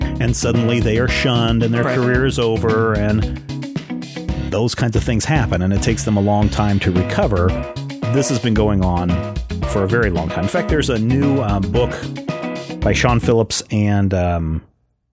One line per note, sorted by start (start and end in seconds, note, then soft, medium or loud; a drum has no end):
0.01 0.23 C#2 loud
0.01 0.16 F3 medium
0.01 0.16 B3 medium
0.01 0.13 C#4 medium
0.01 0.16 D#4 loud
0.01 kick loud
0.01 closed hi-hat medium
0.16 closed hi-hat soft
0.28 0.43 C#3 medium
0.28 muted clean electric guitar stroke medium
0.28 kick medium
0.28 closed hi-hat medium
0.42 0.53 F2 medium
0.42 0.55 F3 medium
0.42 0.52 B3 medium
0.42 0.53 B3 medium
0.42 0.54 D#4 medium
0.42 closed hi-hat soft
0.54 0.77 G#2 medium
0.54 0.66 B3 medium
0.54 0.60 B3 soft
0.54 0.60 D#4 soft
0.54 0.73 F4 medium
0.54 0.73 B4 medium
0.54 0.73 D#5 loud
0.54 snare loud
0.69 0.81 C#3 medium
0.69 closed hi-hat soft
0.81 0.96 F3 medium
0.81 0.96 B3 medium
0.81 0.96 D#4 medium
0.81 muted clean electric guitar stroke soft
0.81 kick loud
0.81 closed hi-hat medium
0.95 1.06 F2 medium
0.95 1.06 G#3 medium
0.95 closed hi-hat medium
1.08 1.20 C#2 loud
1.08 1.23 B3 medium
1.08 1.23 D#4 medium
1.08 1.27 F4 medium
1.08 1.27 B4 loud
1.08 1.27 D#5 loud
1.08 kick medium
1.08 closed hi-hat medium
1.22 1.35 C#3 medium
1.22 closed hi-hat soft
1.35 1.47 C#3 medium
1.35 1.46 F3 medium
1.35 1.49 B3 medium
1.35 1.49 D#4 medium
1.35 closed hi-hat medium
1.48 kick medium
1.48 closed hi-hat medium
1.61 1.76 C#3 medium
1.61 1.73 F3 medium
1.61 snare loud
1.75 1.89 F3 medium
1.75 1.88 B3 medium
1.75 1.88 D#4 medium
1.75 1.96 F4 medium
1.75 1.95 B4 medium
1.75 1.95 D#5 medium
1.75 muted clean electric guitar stroke soft
1.75 closed hi-hat soft
1.88 1.94 B3 soft
1.88 1.94 D#4 soft
1.88 open hi-hat medium
2.02 2.13 G#3 medium
2.02 2.15 F4 medium
2.02 2.15 B4 medium
2.02 2.15 D#5 medium
2.02 closed hi-hat soft
2.15 2.37 C#2 loud
2.15 2.29 F3 medium
2.15 2.30 B3 medium
2.15 2.27 C#4 medium
2.15 2.30 D#4 loud
2.15 kick loud
2.15 closed hi-hat medium
2.29 closed hi-hat soft
2.41 2.56 C#3 medium
2.41 muted clean electric guitar stroke soft
2.41 closed hi-hat medium
2.56 2.67 F2 medium
2.56 2.69 F3 medium
2.56 2.67 B3 medium
2.56 2.66 B3 medium
2.56 2.67 D#4 medium
2.56 closed hi-hat soft
2.68 2.91 G#2 medium
2.68 2.74 B3 soft
2.68 2.80 B3 medium
2.68 2.74 D#4 soft
2.68 snare loud
2.83 2.95 C#3 medium
2.95 3.09 F3 medium
2.95 3.10 B3 medium
2.95 3.10 D#4 medium
2.95 muted clean electric guitar stroke soft
2.95 kick loud
2.95 closed hi-hat medium
3.09 3.20 F2 medium
3.09 3.20 G#3 medium
3.09 closed hi-hat medium
3.22 3.34 C#2 medium
3.22 3.36 B3 medium
3.22 3.34 B3 medium
3.22 3.36 D#4 medium
3.22 kick medium
3.22 closed hi-hat medium
3.36 3.49 C#3 medium
3.36 muted clean electric guitar stroke soft
3.36 closed hi-hat soft
3.49 3.60 C#3 medium
3.49 3.63 B3 medium
3.49 3.63 D#4 medium
3.49 closed hi-hat medium
3.62 3.73 C#4 medium
3.62 closed hi-hat medium
3.76 snare loud
3.90 4.02 F3 medium
3.90 4.00 B3 medium
3.90 4.02 B3 medium
3.90 4.03 D#4 medium
4.02 4.17 C#3 medium
4.02 muted clean electric guitar stroke soft
4.02 open hi-hat medium
4.16 4.27 F3 medium
4.16 4.27 B3 medium
4.16 4.26 B3 medium
4.16 4.28 D#4 medium
4.16 closed hi-hat medium
4.28 4.47 C#2 loud
4.28 4.47 F3 medium
4.28 4.47 B3 loud
4.28 4.47 D#4 medium
4.28 kick loud
4.28 snare loud
4.28 crash medium
4.96 5.14 C#2 medium
4.96 kick loud
4.96 snare loud
5.35 5.54 C#2 medium
5.35 5.54 B3 loud
5.35 5.54 D#4 loud
5.35 kick loud
5.35 snare loud
5.76 5.87 C#2 loud
5.76 5.87 B3 loud
5.76 5.87 D#4 loud
5.76 kick loud
5.76 snare loud
5.89 6.08 C#2 loud
5.89 kick loud
5.89 snare loud
5.89 crash medium
6.42 6.64 C#2 loud
6.42 6.54 C#4 medium
6.42 kick loud
6.42 crash loud
6.69 muted clean electric guitar stroke soft
6.69 closed hi-hat medium
6.83 6.94 F2 medium
6.83 6.94 B3 medium
6.83 closed hi-hat soft
6.95 7.18 G#2 loud
6.95 7.07 B3 medium
6.95 7.14 F4 medium
6.95 7.15 B4 loud
6.95 7.15 D#5 medium
6.95 snare loud
7.10 closed hi-hat soft
7.22 muted clean electric guitar stroke soft
7.22 kick loud
7.22 closed hi-hat medium
7.36 7.47 F2 medium
7.36 7.47 G#3 medium
7.36 closed hi-hat medium
7.49 7.61 C#2 medium
7.49 7.61 B3 loud
7.49 7.69 F4 medium
7.49 7.70 B4 medium
7.49 7.70 D#5 loud
7.49 kick loud
7.49 closed hi-hat medium
7.63 muted clean electric guitar stroke soft
7.63 closed hi-hat soft
7.76 7.88 C#3 medium
7.76 closed hi-hat medium
7.89 8.00 C#4 medium
7.89 closed hi-hat medium
8.02 8.16 F4 medium
8.02 8.16 B4 medium
8.02 8.15 D#5 medium
8.02 snare loud
8.16 8.27 B3 medium
8.16 8.36 F4 medium
8.16 8.36 B4 medium
8.16 8.36 D#5 medium
8.16 closed hi-hat soft
8.29 muted clean electric guitar stroke soft
8.29 open hi-hat medium
8.44 8.54 B3 medium
8.44 closed hi-hat soft
8.56 8.78 C#2 loud
8.56 8.67 C#4 medium
8.56 kick loud
8.56 closed hi-hat medium
8.83 muted clean electric guitar stroke soft
8.83 kick medium
8.83 closed hi-hat medium
8.97 9.07 F2 medium
8.97 9.07 B3 medium
8.97 closed hi-hat soft
9.09 9.31 G#2 medium
9.09 9.21 B3 medium
9.09 9.28 F4 medium
9.09 9.28 B4 medium
9.09 9.28 D#5 medium
9.09 snare loud
9.23 closed hi-hat soft
9.36 muted clean electric guitar stroke soft
9.36 kick medium
9.36 closed hi-hat medium
9.50 9.61 F2 medium
9.50 9.60 G#3 medium
9.50 closed hi-hat medium
9.62 9.74 C#2 medium
9.62 9.82 F4 medium
9.62 9.83 B4 loud
9.62 9.83 D#5 loud
9.62 kick medium
9.62 closed hi-hat medium
9.76 closed hi-hat soft
9.90 10.01 C#3 loud
9.90 10.01 F3 medium
9.90 closed hi-hat medium
10.03 kick loud
10.03 closed hi-hat medium
10.16 10.27 F3 medium
10.16 snare loud
10.30 10.48 F4 medium
10.30 10.48 B4 medium
10.30 10.47 D#5 medium
10.30 muted clean electric guitar stroke soft
10.30 closed hi-hat soft
10.43 open hi-hat medium
10.56 10.67 G#3 medium
10.56 10.70 F4 medium
10.56 10.70 B4 medium
10.56 10.70 D#5 medium
10.56 closed hi-hat medium
10.68 10.91 C#2 loud
10.68 10.83 F3 medium
10.68 10.83 B3 medium
10.68 10.81 C#4 medium
10.68 10.83 D#4 loud
10.68 kick loud
10.68 closed hi-hat medium
10.83 closed hi-hat soft
10.95 11.10 C#3 medium
10.95 muted clean electric guitar stroke soft
10.95 closed hi-hat medium
11.09 11.20 F2 medium
11.09 11.22 F3 medium
11.09 11.21 B3 medium
11.09 11.20 B3 medium
11.09 11.21 D#4 medium
11.09 closed hi-hat soft
11.22 11.45 G#2 medium
11.22 11.28 B3 soft
11.22 11.34 B3 medium
11.22 11.28 D#4 soft
11.22 11.41 F4 medium
11.22 11.41 B4 medium
11.22 11.41 D#5 loud
11.22 snare loud
11.36 11.49 C#3 medium
11.36 closed hi-hat soft
11.49 11.63 F3 medium
11.49 11.63 B3 medium
11.49 11.63 D#4 medium
11.49 muted clean electric guitar stroke soft
11.49 kick loud
11.49 closed hi-hat medium
11.63 11.74 F2 loud
11.63 11.73 G#3 medium
11.63 closed hi-hat medium
11.74 11.87 C#2 medium
11.74 11.90 B3 medium
11.74 11.87 B3 loud
11.74 11.90 D#4 medium
11.74 11.94 F4 medium
11.74 11.94 B4 medium
11.74 11.94 D#5 medium
11.74 kick medium
11.74 closed hi-hat medium
11.90 12.02 C#3 medium
11.90 muted clean electric guitar stroke soft
11.90 snare soft
12.02 12.14 C#3 loud
12.02 12.16 B3 medium
12.02 12.17 D#4 medium
12.02 closed hi-hat medium
12.16 12.27 C#4 medium
12.16 closed hi-hat medium
12.28 12.42 F4 medium
12.28 12.42 B4 medium
12.28 12.41 D#5 medium
12.28 snare loud
12.42 12.55 F3 medium
12.42 12.56 B3 medium
12.42 12.53 B3 medium
12.42 12.56 D#4 medium
12.42 12.61 F4 medium
12.42 12.61 B4 medium
12.42 12.60 D#5 medium
12.42 closed hi-hat soft
12.55 12.70 C#3 medium
12.55 muted clean electric guitar stroke soft
12.55 open hi-hat medium
12.69 12.80 F3 medium
12.69 12.81 B3 medium
12.69 12.80 B3 medium
12.69 12.81 D#4 medium
12.69 closed hi-hat soft
12.82 13.04 C#2 loud
12.82 12.96 F3 medium
12.82 12.96 B3 medium
12.82 12.94 C#4 medium
12.82 12.97 D#4 loud
12.82 kick loud
12.82 closed hi-hat medium
12.97 closed hi-hat soft
13.09 13.23 C#3 medium
13.09 muted clean electric guitar stroke soft
13.09 kick medium
13.09 closed hi-hat medium
13.22 13.32 F2 loud
13.22 13.32 F3 medium
13.22 13.32 B3 medium
13.22 13.32 D#4 medium
13.22 closed hi-hat soft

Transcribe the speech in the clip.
and suddenly they are shunned and their Right. career is over, and those kinds of things happen, and it takes them a long time to recover. This has been going on for a very long time. In fact, there's a new um, book by Sean Phillips and um,